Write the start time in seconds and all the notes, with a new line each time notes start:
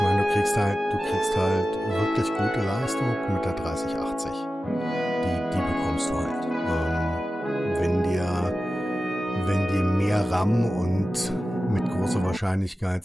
Already playing: E3 B3 G#4 G#5
0.10 G#1
0.99 A1 E3 C#4 A4 A5
1.90 E3 C#4 E4 E5
2.36 F#4 F#5
2.59 E4 E5
2.81 E3 C#4 C#5
4.63 E2 E3 G#3 B3 B4
5.56 C#4 C#5
6.25 B3 B4
6.47 E3 G#3 B3 B4
7.41 C#2 E3 G#3
7.45 G#4
8.15 G#3 G#4
8.40 B1 B2 F#3 B3 D#4 D#5
8.48 B2
8.55 B2
8.64 B2
8.72 B2
8.79 B2
8.87 B2
8.95 B2
9.03 B2
9.11 B2
9.18 B2
9.27 B2
9.35 B2
9.42 B2
9.51 B2
9.59 B2
9.67 B2
9.74 B2
9.83 B2
9.91 B2
9.98 B2
10.05 B2
10.12 B2
10.20 B2
10.28 B2
10.36 B2
10.44 B2
10.52 B2
10.59 B2
10.67 B2
10.75 B2
10.83 B2
10.90 B2
10.99 B2
11.06 B2
11.14 B2
11.21 B2
11.28 B2
11.37 B2
11.45 B2
11.54 B2
11.62 B2
11.69 B2
11.76 B2 D#4 D#5
11.85 B2
11.92 B2
12.01 B2 B3 B4
12.08 B2
12.16 B2
12.23 D2 A3 A4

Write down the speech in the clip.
meine, du kriegst halt, du kriegst halt wirklich gute Leistung mit der 3080. Die, die bekommst du halt. Ähm, wenn dir, wenn dir mehr RAM und mit großer Wahrscheinlichkeit